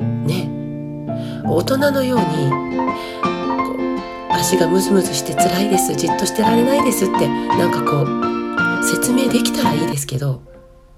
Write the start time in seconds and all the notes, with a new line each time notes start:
Already playing: D3
0.00 A#2 D4
0.36 D4
1.07 A#2 E5
1.44 A2 G5
1.79 G2 A5
2.16 F3 A3 C4 F4 A4 A5
2.35 C4 F4 A4
2.52 C6
2.71 C4 F4 A4
2.79 A#5
2.87 A3 C4 F4 A4 C6
3.23 F3 A3 C4 F4 A4 D6
3.43 C4 F4 A4
3.50 A#5
3.58 C6
3.78 C4 F4 A4
3.96 A3 C4 F4 A4
4.30 F3 A3 C4 F4 A4 A5
4.50 C4 F4 A4
4.86 C4 F4 A4
5.04 A3 C4 F4 A4
5.38 F3 A3 C4 F4 A4 F5
5.57 C4 F4 A4
5.73 G5
5.92 C4 F4 A4
6.08 A3 C4 F4 A4 A5
6.43 A#2 F3 A#3 D4 F4 A#4 A5
6.64 A#3 D4 F4 A#4
6.79 C6
6.98 A#3 D4 F4 A#4
7.14 A#3 D4 F4 A#4 A#5
7.50 A#2 F3 A#3 D4 F4 A#4 A#5
7.69 A#3 D4 F4 A#4
7.77 E6
7.86 D6
8.05 A#3 D4 F4 A#4
8.22 A#3 D4 F4 A#4 E6
8.57 A#2 F3 A#3 D4 F4 A#4 F6
8.75 A#3 D4 F4 A#4
9.10 A#3 D4 F4 A#4
9.28 A#3 D4 F4 A#4
9.63 A#2 F3 A#3 D4 F4 A#4 A#5
9.81 A#3 D4 F4 A#4